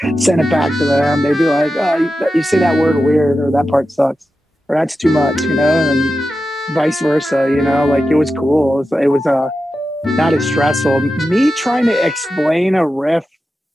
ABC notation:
X:1
M:4/4
L:1/16
Q:"Swing 16ths" 1/4=96
K:G
V:1 name="Muted trumpet"
z2 F A B2 A2 G2 D2 E2 F2- | F4 z12 | A2 c4- c B A3 =F3 E2 | =F4 z12 |
A2 c4- c B A3 B3 F2 |]
V:2 name="Tine electric piano"
[G,,A,B,DF]2 [G,,A,B,DF]6 z8 | [G,,A,B,DF]2 [G,,A,B,DA]6 z8 | [=F,,A,CEG]2 [F,,A,CE^FG]6 z8 | [=F,,A,CEA]2 [F,,_A,=A,CGe]6 z2 a g =f2 d2 |
[G,,A,B,DF]2 [G,,B,,A,DF]6 z8 |]